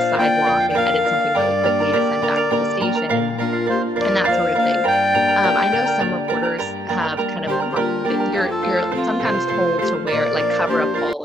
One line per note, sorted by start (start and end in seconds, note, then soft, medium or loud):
0.00 0.16 A#2 medium
0.00 0.17 A#3 medium
0.00 0.18 D4 soft
0.00 0.18 F4 medium
0.00 0.15 C5 medium
0.00 0.14 D5 soft
0.00 0.15 F5 medium
0.00 0.15 F5 soft
0.14 0.65 A#3 soft
0.14 0.44 A#4 medium
0.14 0.45 D5 medium
0.14 0.46 F5 medium
0.18 0.65 D4 soft
0.18 0.65 F4 medium
0.18 0.66 D5 medium
0.18 0.66 G5 loud
0.45 1.04 F2 medium
0.45 0.61 A#4 medium
0.45 0.61 D5 medium
0.45 0.59 F5 medium
0.60 0.74 D5 soft
0.60 0.75 F5 medium
0.70 0.76 D5 medium
0.70 0.77 G5 medium
0.75 1.04 A#3 medium
0.75 1.04 D4 soft
0.75 1.05 F4 medium
0.75 1.03 A#4 medium
0.75 1.31 A#4 medium
0.75 1.05 D5 medium
0.75 1.05 F5 medium
0.75 1.37 F5 loud
1.05 1.29 A#3 soft
1.05 1.29 D4 soft
1.05 1.29 F4 medium
1.05 1.20 A#4 medium
1.05 1.20 D5 medium
1.05 1.18 F5 medium
1.19 1.34 D5 soft
1.19 1.34 F5 soft
1.35 1.92 G2 medium
1.35 1.63 A#4 medium
1.35 2.79 A#4 medium
1.35 1.64 D5 medium
1.35 2.78 D5 medium
1.35 1.62 G5 medium
1.35 1.64 A#5 medium
1.63 1.92 A#3 medium
1.63 1.92 D4 soft
1.63 1.92 G4 medium
1.63 1.79 A#4 medium
1.63 1.79 D5 medium
1.63 1.78 G5 medium
1.63 1.79 A#5 medium
1.80 1.92 A#4 soft
1.80 1.93 D5 soft
1.80 1.93 A#5 soft
1.93 2.40 A#3 soft
1.93 2.40 D4 soft
1.93 2.23 G4 medium
1.93 2.41 G4 medium
1.93 2.22 A#4 medium
1.93 2.22 D5 medium
1.93 2.21 G5 medium
1.93 2.23 A#5 medium
2.22 2.79 D3 medium
2.22 2.36 A#4 medium
2.22 2.36 D5 medium
2.22 2.37 G5 medium
2.22 2.35 A#5 medium
2.37 2.50 A#4 medium
2.37 2.51 D5 medium
2.37 2.52 A#5 medium
2.51 2.81 A#3 soft
2.51 2.81 D4 soft
2.51 2.82 G4 medium
2.51 2.80 A#4 medium
2.51 2.80 D5 medium
2.51 2.79 G5 medium
2.51 2.81 A#5 medium
2.80 3.05 A#3 medium
2.80 3.05 D4 soft
2.80 3.06 G4 medium
2.80 2.96 A#4 medium
2.80 3.09 A#4 medium
2.80 2.95 D5 medium
2.80 2.96 G5 medium
2.80 2.94 A#5 medium
2.95 3.08 A#4 medium
2.95 3.09 D5 medium
2.95 3.10 A#5 medium
3.09 3.67 A#2 medium
3.09 3.37 A#4 medium
3.09 3.38 D5 medium
3.09 3.39 F5 loud
3.38 3.68 A#3 medium
3.38 3.68 D4 soft
3.38 3.67 F4 medium
3.38 3.68 F4 medium
3.38 3.54 A#4 medium
3.38 3.67 A#4 medium
3.38 3.53 D5 medium
3.38 3.52 F5 medium
3.53 3.65 D5 soft
3.53 3.66 F5 medium
3.66 4.16 A#3 soft
3.66 4.16 D4 soft
3.66 4.16 F4 medium
3.66 3.95 A#4 medium
3.66 3.82 C5 medium
3.66 3.95 D5 medium
3.66 3.96 F5 medium
3.71 3.78 G4 medium
3.96 4.55 F2 medium
3.96 4.12 A#4 medium
3.96 4.26 A#4 medium
3.96 4.10 D5 medium
3.96 4.09 F5 medium
4.01 4.27 D5 medium
4.11 4.24 D5 soft
4.11 4.24 F5 medium
4.24 4.55 A#3 soft
4.24 4.56 D4 soft
4.24 4.56 F4 medium
4.24 4.54 A#4 medium
4.24 4.54 D5 medium
4.24 4.55 F5 medium
4.24 4.57 F5 medium
4.30 4.56 C5 medium
4.55 4.80 A#3 soft
4.55 4.80 D4 soft
4.55 4.81 F4 medium
4.55 4.71 A#4 medium
4.55 4.70 D5 medium
4.55 4.68 F5 medium
4.55 4.85 F5 loud
4.61 4.86 C5 medium
4.70 4.84 D5 soft
4.70 4.83 F5 medium
4.84 5.43 G2 medium
4.84 5.13 A#4 medium
4.84 5.14 D5 medium
4.84 5.13 G5 medium
4.84 5.99 G5 loud
4.84 5.13 A#5 medium
4.90 6.01 D5 medium
5.14 5.43 A#3 soft
5.14 5.43 D4 soft
5.14 5.44 G4 medium
5.14 5.29 A#4 medium
5.14 5.28 D5 medium
5.14 5.29 G5 medium
5.14 5.27 A#5 medium
5.28 5.43 A#4 soft
5.28 5.42 D5 soft
5.28 5.43 A#5 soft
5.43 5.91 A#3 soft
5.43 5.91 D4 soft
5.43 5.73 G4 medium
5.43 5.91 G4 medium
5.43 5.70 A#4 medium
5.43 5.72 D5 medium
5.43 5.71 G5 medium
5.43 5.72 A#5 medium
5.72 6.30 D3 medium
5.72 5.86 A#4 medium
5.72 5.85 D5 medium
5.72 5.87 G5 medium
5.72 5.85 A#5 medium
5.86 5.99 A#4 soft
5.86 5.99 D5 medium
5.86 6.00 A#5 medium
6.00 6.30 A#3 soft
6.00 6.30 D4 soft
6.00 6.31 G4 medium
6.00 6.27 A#4 medium
6.00 6.28 D5 medium
6.00 6.27 G5 medium
6.00 6.29 A#5 medium
6.28 6.55 A#3 soft
6.28 6.55 D4 soft
6.28 6.44 A#4 medium
6.28 6.43 D5 medium
6.28 6.44 G5 medium
6.28 6.42 A#5 medium
6.32 6.55 G4 medium
6.43 6.58 A#4 medium
6.43 6.58 D5 medium
6.43 6.59 A#5 medium
6.58 7.17 G2 medium
6.58 6.89 G4 medium
6.58 6.88 A#4 medium
6.58 6.88 D5 medium
6.58 6.88 G5 medium
6.58 6.89 A#5 medium
6.88 7.17 G3 soft
6.88 7.17 A#3 soft
6.88 7.17 D4 medium
6.88 7.02 A#4 medium
6.88 7.02 D5 medium
6.88 7.04 G5 medium
6.88 7.00 A#5 medium
7.01 7.17 A#4 soft
7.01 7.17 D5 soft
7.01 7.17 A#5 medium
7.17 7.65 G3 soft
7.17 7.65 A#3 soft
7.17 7.65 D4 soft
7.17 7.47 A#4 medium
7.17 7.47 D5 medium
7.17 7.46 G5 medium
7.17 7.48 A#5 medium
7.46 8.03 D3 medium
7.46 7.55 G4 medium
7.46 7.60 A#4 medium
7.46 7.60 D5 medium
7.46 7.62 G5 medium
7.46 7.59 A#5 medium
7.51 7.60 C5 medium
7.60 7.75 A#4 soft
7.60 7.75 D5 soft
7.60 7.75 A#5 medium
7.71 7.77 G4 soft
7.71 7.78 C5 medium
7.75 8.04 G3 soft
7.75 8.04 A#3 soft
7.75 8.05 D4 medium
7.75 8.05 F4 medium
7.75 8.05 G4 medium
7.75 8.04 A#4 medium
7.75 8.04 D5 medium
7.75 8.03 G5 medium
7.75 8.05 A#5 medium
7.80 8.08 A#4 medium
8.05 8.29 G3 soft
8.05 8.29 A#3 soft
8.05 8.29 D4 medium
8.05 8.34 D4 medium
8.05 8.34 G4 medium
8.05 8.19 A#4 medium
8.05 8.19 D5 medium
8.05 8.20 G5 medium
8.05 8.19 A#5 medium
8.20 8.32 A#4 soft
8.20 8.35 D5 soft
8.20 8.35 A#5 soft
8.33 8.91 F2 medium
8.33 8.41 F4 medium
8.33 8.60 A4 medium
8.33 8.62 C5 medium
8.33 8.62 F5 medium
8.37 8.42 A4 medium
8.41 8.48 D4 medium
8.41 8.50 G4 medium
8.49 8.90 F4 medium
8.49 8.91 A4 medium
8.62 8.92 F3 soft
8.62 8.92 A3 soft
8.62 8.92 C4 soft
8.62 8.77 A4 medium
8.62 8.76 C5 medium
8.62 8.75 F5 medium
8.76 8.90 C5 soft
8.76 8.91 F5 medium
8.91 9.39 F3 soft
8.91 9.40 A3 soft
8.91 9.40 C4 medium
8.91 9.20 C4 medium
8.91 9.18 A4 medium
8.91 9.19 C5 medium
8.91 9.20 F5 medium
8.97 9.22 F4 medium
9.19 9.79 C3 medium
9.19 9.35 A4 medium
9.19 9.34 C5 medium
9.19 9.33 F5 medium
9.24 9.77 F4 medium
9.24 9.77 C5 medium
9.34 9.47 C5 soft
9.34 9.48 F5 soft
9.48 9.81 F3 soft
9.48 9.81 A3 soft
9.48 9.77 A4 medium
9.48 9.78 C5 medium
9.48 9.78 F5 medium
9.52 9.81 C4 medium
9.78 10.04 F3 soft
9.78 9.88 G4 medium
9.78 9.93 A4 medium
9.78 9.93 C5 medium
9.78 9.92 F5 medium
9.82 10.04 A3 soft
9.82 10.04 C4 medium
9.93 10.09 C5 soft
9.93 10.06 F5 soft
10.07 10.35 A#4 medium
10.07 10.36 A#4 medium
10.07 10.36 D5 medium
10.07 10.36 F5 medium
10.11 10.66 A#2 medium
10.11 10.37 D5 medium
10.37 10.67 F3 soft
10.37 10.68 A#3 soft
10.37 10.68 D4 medium
10.37 10.52 A#4 medium
10.37 10.65 A#4 medium
10.37 10.52 D5 medium
10.37 10.65 D5 medium
10.37 10.49 F5 medium
10.50 10.65 D5 soft
10.50 10.66 F5 soft
10.66 11.13 F3 soft
10.66 11.13 A#3 soft
10.66 11.13 D4 medium
10.66 10.95 G4 medium
10.66 10.93 A#4 soft
10.66 10.98 C5 medium
10.66 10.93 D5 medium
10.66 10.94 F5 medium
10.94 11.13 F4 medium
10.94 11.09 A#4 medium
10.94 11.13 A#4 medium
10.94 11.09 D5 medium
10.94 11.07 F5 medium
10.98 11.13 F2 medium
11.08 11.13 F5 medium